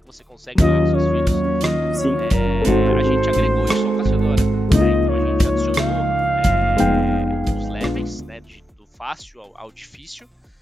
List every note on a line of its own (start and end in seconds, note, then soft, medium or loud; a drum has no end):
0.55 1.62 D#3 medium
0.55 2.60 F#3 medium
0.55 2.61 A#3 soft
0.55 1.09 F4 medium
0.55 kick loud
0.55 closed hi-hat medium
0.60 2.27 D#2 medium
0.60 2.62 C#4 soft
0.60 2.63 F4 medium
0.60 0.96 D#5 medium
0.75 1.28 F#3 soft
0.94 1.44 C#4 soft
0.94 1.28 C#5 medium
1.11 1.62 F4 medium
1.27 1.78 F#3 soft
1.27 1.65 C#5 medium
1.27 kick medium
1.27 closed hi-hat medium
1.45 1.95 C#4 soft
1.61 3.19 D#3 medium
1.61 2.13 F4 medium
1.61 2.00 D#5 medium
1.61 cross-stick medium
1.61 closed hi-hat medium
1.79 2.30 F#3 soft
1.96 2.46 C#4 soft
1.96 2.32 C#5 medium
2.14 2.72 F4 medium
2.30 2.63 F#1 medium
2.30 2.64 F#3 medium
2.30 2.68 A#4 medium
2.30 kick medium
2.30 closed hi-hat medium
2.48 2.72 C#4 soft
2.62 3.68 G#3 medium
2.62 4.67 C4 soft
2.62 4.66 A4 medium
2.62 3.15 A4 medium
2.62 closed hi-hat medium
2.66 3.31 G#1 medium
2.66 4.68 D#4 medium
2.66 4.70 F#4 medium
2.66 4.38 C5 medium
2.82 3.32 C4 medium
2.99 3.50 F#4 medium
3.16 3.68 A4 medium
3.33 3.66 A1 medium
3.33 3.85 C4 medium
3.33 closed hi-hat medium
3.51 4.02 F#4 medium
3.67 4.88 G#3 medium
3.67 4.19 A4 medium
3.67 muted fretless electric bass stroke soft
3.67 cross-stick medium
3.67 closed hi-hat medium
3.86 4.36 C4 soft
4.03 4.69 G#1 medium
4.03 4.53 F#4 medium
4.20 4.79 A4 medium
4.37 4.78 C4 medium
4.37 kick medium
4.37 closed hi-hat medium
4.54 4.71 F#4 soft
4.69 5.74 C#3 medium
4.69 6.73 G#3 medium
4.69 6.74 A#3 medium
4.69 5.22 D#4 medium
4.69 kick loud
4.69 closed hi-hat medium
4.73 6.41 C#2 medium
4.73 6.75 D#4 medium
4.73 4.80 E4 soft
4.73 5.11 D#5 medium
4.82 6.80 F4 medium
4.89 5.40 F3 medium
5.06 5.57 A#3 medium
5.06 5.42 C#5 medium
5.22 5.76 D#4 medium
5.40 5.91 F3 medium
5.40 kick medium
5.40 closed hi-hat medium
5.44 5.75 C#5 medium
5.58 6.08 A#3 medium
5.74 6.86 C#3 medium
5.74 6.25 D#4 medium
5.74 cross-stick medium
5.74 closed hi-hat medium
5.79 8.15 F5 medium
5.92 6.44 F3 soft
6.09 6.60 A#3 medium
6.26 6.85 D#4 medium
6.44 6.76 F#1 medium
6.44 6.78 F3 medium
6.44 kick medium
6.44 closed hi-hat medium
6.62 6.86 A#3 soft
6.77 7.98 F3 medium
6.77 7.79 G#3 medium
6.77 7.80 B3 medium
6.77 7.82 D#4 medium
6.77 7.30 G#4 medium
6.77 7.83 G5 medium
6.77 closed hi-hat medium
6.81 7.45 F1 medium
6.96 7.47 B3 medium
7.13 7.63 D#4 medium
7.31 8.37 G#4 medium
7.47 7.79 G#1 medium
7.47 8.16 B3 medium
7.47 kick medium
7.47 closed hi-hat medium
7.64 7.82 D#4 medium
7.80 8.14 A#1 medium
7.80 9.43 A#2 medium
7.80 8.85 G#3 medium
7.80 8.85 B3 medium
7.80 8.34 D4 medium
7.80 8.86 D4 medium
7.80 8.86 F4 medium
7.80 cross-stick medium
7.80 closed hi-hat medium
7.99 8.51 G#3 soft
8.16 8.83 D2 medium
8.16 8.68 B3 soft
8.34 9.43 D4 medium
8.51 9.43 G#3 medium
8.51 kick medium
8.51 closed hi-hat medium
8.69 9.43 B3 soft